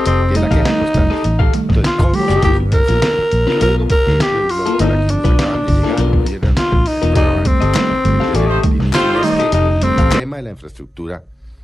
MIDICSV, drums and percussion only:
0, 0, Header, 1, 2, 480
1, 0, Start_track
1, 0, Tempo, 591716
1, 49, Time_signature, 4, 2, 24, 8
1, 8273, End_track
2, 0, Start_track
2, 0, Title_t, "Drums"
2, 45, Note_on_c, 9, 42, 92
2, 126, Note_off_c, 9, 42, 0
2, 284, Note_on_c, 9, 42, 77
2, 365, Note_off_c, 9, 42, 0
2, 415, Note_on_c, 9, 36, 98
2, 418, Note_on_c, 9, 42, 60
2, 496, Note_off_c, 9, 36, 0
2, 500, Note_off_c, 9, 42, 0
2, 531, Note_on_c, 9, 38, 106
2, 531, Note_on_c, 9, 42, 90
2, 612, Note_off_c, 9, 38, 0
2, 612, Note_off_c, 9, 42, 0
2, 764, Note_on_c, 9, 42, 57
2, 767, Note_on_c, 9, 36, 74
2, 845, Note_off_c, 9, 42, 0
2, 848, Note_off_c, 9, 36, 0
2, 898, Note_on_c, 9, 38, 36
2, 979, Note_off_c, 9, 38, 0
2, 1008, Note_on_c, 9, 42, 73
2, 1089, Note_off_c, 9, 42, 0
2, 1134, Note_on_c, 9, 36, 106
2, 1215, Note_off_c, 9, 36, 0
2, 1245, Note_on_c, 9, 42, 79
2, 1327, Note_off_c, 9, 42, 0
2, 1377, Note_on_c, 9, 36, 81
2, 1382, Note_on_c, 9, 38, 36
2, 1458, Note_off_c, 9, 36, 0
2, 1463, Note_off_c, 9, 38, 0
2, 1495, Note_on_c, 9, 38, 110
2, 1500, Note_on_c, 9, 42, 82
2, 1577, Note_off_c, 9, 38, 0
2, 1581, Note_off_c, 9, 42, 0
2, 1617, Note_on_c, 9, 36, 84
2, 1698, Note_off_c, 9, 36, 0
2, 1733, Note_on_c, 9, 46, 59
2, 1814, Note_off_c, 9, 46, 0
2, 1869, Note_on_c, 9, 42, 54
2, 1951, Note_off_c, 9, 42, 0
2, 1967, Note_on_c, 9, 42, 88
2, 1970, Note_on_c, 9, 36, 117
2, 2049, Note_off_c, 9, 42, 0
2, 2051, Note_off_c, 9, 36, 0
2, 2205, Note_on_c, 9, 42, 80
2, 2211, Note_on_c, 9, 36, 93
2, 2287, Note_off_c, 9, 42, 0
2, 2292, Note_off_c, 9, 36, 0
2, 2340, Note_on_c, 9, 42, 59
2, 2421, Note_off_c, 9, 42, 0
2, 2452, Note_on_c, 9, 38, 110
2, 2452, Note_on_c, 9, 42, 91
2, 2533, Note_off_c, 9, 38, 0
2, 2533, Note_off_c, 9, 42, 0
2, 2689, Note_on_c, 9, 42, 55
2, 2770, Note_off_c, 9, 42, 0
2, 2821, Note_on_c, 9, 38, 31
2, 2902, Note_off_c, 9, 38, 0
2, 2928, Note_on_c, 9, 42, 86
2, 3009, Note_off_c, 9, 42, 0
2, 3161, Note_on_c, 9, 42, 81
2, 3167, Note_on_c, 9, 36, 90
2, 3242, Note_off_c, 9, 42, 0
2, 3248, Note_off_c, 9, 36, 0
2, 3298, Note_on_c, 9, 38, 38
2, 3379, Note_off_c, 9, 38, 0
2, 3409, Note_on_c, 9, 38, 112
2, 3413, Note_on_c, 9, 42, 97
2, 3490, Note_off_c, 9, 38, 0
2, 3494, Note_off_c, 9, 42, 0
2, 3646, Note_on_c, 9, 46, 62
2, 3727, Note_off_c, 9, 46, 0
2, 3784, Note_on_c, 9, 42, 56
2, 3865, Note_off_c, 9, 42, 0
2, 3888, Note_on_c, 9, 42, 95
2, 3969, Note_off_c, 9, 42, 0
2, 4128, Note_on_c, 9, 42, 76
2, 4209, Note_off_c, 9, 42, 0
2, 4257, Note_on_c, 9, 36, 104
2, 4259, Note_on_c, 9, 42, 59
2, 4338, Note_off_c, 9, 36, 0
2, 4340, Note_off_c, 9, 42, 0
2, 4372, Note_on_c, 9, 38, 117
2, 4372, Note_on_c, 9, 42, 100
2, 4453, Note_off_c, 9, 38, 0
2, 4453, Note_off_c, 9, 42, 0
2, 4608, Note_on_c, 9, 36, 74
2, 4608, Note_on_c, 9, 46, 46
2, 4689, Note_off_c, 9, 36, 0
2, 4690, Note_off_c, 9, 46, 0
2, 4740, Note_on_c, 9, 38, 35
2, 4821, Note_off_c, 9, 38, 0
2, 4847, Note_on_c, 9, 42, 84
2, 4928, Note_off_c, 9, 42, 0
2, 4973, Note_on_c, 9, 36, 93
2, 5054, Note_off_c, 9, 36, 0
2, 5082, Note_on_c, 9, 42, 76
2, 5163, Note_off_c, 9, 42, 0
2, 5214, Note_on_c, 9, 36, 89
2, 5218, Note_on_c, 9, 38, 36
2, 5295, Note_off_c, 9, 36, 0
2, 5299, Note_off_c, 9, 38, 0
2, 5327, Note_on_c, 9, 38, 105
2, 5332, Note_on_c, 9, 42, 98
2, 5409, Note_off_c, 9, 38, 0
2, 5413, Note_off_c, 9, 42, 0
2, 5454, Note_on_c, 9, 36, 88
2, 5535, Note_off_c, 9, 36, 0
2, 5563, Note_on_c, 9, 46, 70
2, 5644, Note_off_c, 9, 46, 0
2, 5700, Note_on_c, 9, 42, 57
2, 5781, Note_off_c, 9, 42, 0
2, 5804, Note_on_c, 9, 42, 88
2, 5807, Note_on_c, 9, 36, 110
2, 5885, Note_off_c, 9, 42, 0
2, 5888, Note_off_c, 9, 36, 0
2, 6045, Note_on_c, 9, 42, 82
2, 6049, Note_on_c, 9, 36, 89
2, 6126, Note_off_c, 9, 42, 0
2, 6130, Note_off_c, 9, 36, 0
2, 6179, Note_on_c, 9, 42, 55
2, 6260, Note_off_c, 9, 42, 0
2, 6283, Note_on_c, 9, 39, 97
2, 6293, Note_on_c, 9, 38, 108
2, 6293, Note_on_c, 9, 42, 90
2, 6364, Note_off_c, 9, 39, 0
2, 6374, Note_off_c, 9, 38, 0
2, 6374, Note_off_c, 9, 42, 0
2, 6530, Note_on_c, 9, 42, 63
2, 6611, Note_off_c, 9, 42, 0
2, 6663, Note_on_c, 9, 38, 36
2, 6744, Note_off_c, 9, 38, 0
2, 6770, Note_on_c, 9, 42, 78
2, 6851, Note_off_c, 9, 42, 0
2, 7004, Note_on_c, 9, 42, 76
2, 7007, Note_on_c, 9, 36, 88
2, 7085, Note_off_c, 9, 42, 0
2, 7088, Note_off_c, 9, 36, 0
2, 7141, Note_on_c, 9, 38, 35
2, 7222, Note_off_c, 9, 38, 0
2, 7245, Note_on_c, 9, 39, 92
2, 7257, Note_on_c, 9, 38, 108
2, 7261, Note_on_c, 9, 42, 80
2, 7326, Note_off_c, 9, 39, 0
2, 7338, Note_off_c, 9, 38, 0
2, 7342, Note_off_c, 9, 42, 0
2, 7486, Note_on_c, 9, 46, 67
2, 7567, Note_off_c, 9, 46, 0
2, 7623, Note_on_c, 9, 42, 55
2, 7704, Note_off_c, 9, 42, 0
2, 7725, Note_on_c, 9, 42, 95
2, 7806, Note_off_c, 9, 42, 0
2, 7962, Note_on_c, 9, 42, 77
2, 8043, Note_off_c, 9, 42, 0
2, 8094, Note_on_c, 9, 36, 94
2, 8096, Note_on_c, 9, 42, 63
2, 8175, Note_off_c, 9, 36, 0
2, 8177, Note_off_c, 9, 42, 0
2, 8205, Note_on_c, 9, 39, 109
2, 8207, Note_on_c, 9, 38, 121
2, 8208, Note_on_c, 9, 42, 85
2, 8273, Note_off_c, 9, 38, 0
2, 8273, Note_off_c, 9, 39, 0
2, 8273, Note_off_c, 9, 42, 0
2, 8273, End_track
0, 0, End_of_file